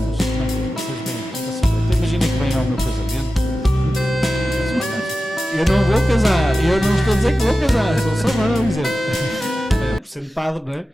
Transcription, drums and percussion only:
0.20 snare loud
0.20 closed hi-hat medium
0.49 closed hi-hat medium
0.78 snare soft
0.78 closed hi-hat medium
1.06 snare soft
1.06 closed hi-hat medium
1.35 closed hi-hat medium
1.63 kick loud
1.63 closed hi-hat medium
1.92 kick medium
1.92 snare soft
1.92 closed hi-hat medium
2.21 snare medium
2.21 closed hi-hat medium
2.51 closed hi-hat medium
2.79 closed hi-hat medium
3.09 closed hi-hat medium
3.36 kick medium
3.36 closed hi-hat medium
3.65 kick medium
3.65 closed hi-hat medium
3.95 closed hi-hat soft
4.23 snare medium
4.23 closed hi-hat medium
4.52 closed hi-hat soft
4.81 closed hi-hat medium
5.09 closed hi-hat medium
5.38 closed hi-hat soft
5.66 kick medium
5.66 closed hi-hat medium
5.96 closed hi-hat medium
6.25 snare medium
6.25 closed hi-hat medium
6.54 closed hi-hat medium
6.83 closed hi-hat medium
7.11 closed hi-hat medium
7.40 closed hi-hat medium
7.69 kick medium
7.69 closed hi-hat medium
7.98 closed hi-hat medium
8.27 snare medium
8.27 closed hi-hat medium
8.56 closed hi-hat soft
8.85 closed hi-hat medium
9.13 snare soft
9.13 closed hi-hat medium
9.42 closed hi-hat soft
9.71 kick loud
9.71 closed hi-hat medium

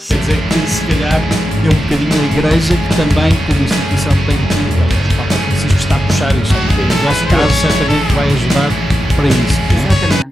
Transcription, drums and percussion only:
0.11 kick medium
0.11 closed hi-hat medium
0.30 kick medium
0.30 closed hi-hat medium
0.51 snare medium
0.51 closed hi-hat medium
0.71 closed hi-hat medium
0.91 kick medium
0.91 closed hi-hat medium
1.11 kick medium
1.11 closed hi-hat medium
1.31 snare medium
1.31 closed hi-hat medium
1.51 closed hi-hat medium
1.71 kick medium
1.71 closed hi-hat medium
1.91 closed hi-hat medium
2.11 snare medium
2.11 closed hi-hat medium
2.31 closed hi-hat medium
2.51 kick medium
2.51 closed hi-hat medium
2.71 kick medium
2.71 closed hi-hat medium
2.91 snare medium
2.91 closed hi-hat medium
3.10 kick medium
3.10 closed hi-hat medium
3.31 kick medium
3.31 closed hi-hat medium
3.51 kick medium
3.51 closed hi-hat medium
3.71 snare medium
3.71 closed hi-hat medium
3.91 closed hi-hat medium
4.10 kick medium
4.10 closed hi-hat medium
4.31 kick medium
4.31 closed hi-hat medium
4.50 snare medium
4.50 closed hi-hat medium
4.71 closed hi-hat medium
4.91 kick medium
4.91 closed hi-hat medium
5.10 kick medium
5.10 closed hi-hat medium
5.30 snare medium
5.30 closed hi-hat loud
5.50 closed hi-hat medium
5.70 kick medium
5.70 closed hi-hat medium
5.90 kick medium
5.90 closed hi-hat medium
6.10 snare medium
6.10 closed hi-hat medium
6.30 kick medium
6.30 closed hi-hat medium
6.50 kick medium
6.50 crash medium
6.70 kick medium
6.70 closed hi-hat medium
6.90 snare loud
6.90 closed hi-hat medium
7.10 closed hi-hat medium
7.30 kick medium
7.30 closed hi-hat medium
7.50 kick medium
7.50 closed hi-hat medium
7.70 snare loud
7.70 closed hi-hat medium
7.90 open hi-hat medium
8.10 kick loud
8.10 closed hi-hat medium
8.30 closed hi-hat medium
8.50 snare loud
8.50 closed hi-hat loud
8.70 closed hi-hat medium
8.90 kick medium
8.90 closed hi-hat medium
9.10 kick medium
9.10 closed hi-hat medium
9.30 snare medium
9.30 closed hi-hat medium
9.50 kick medium
9.50 open hi-hat medium
9.70 kick loud
9.70 closed hi-hat medium
9.90 kick medium
9.90 closed hi-hat medium
10.10 snare loud
10.10 closed hi-hat medium

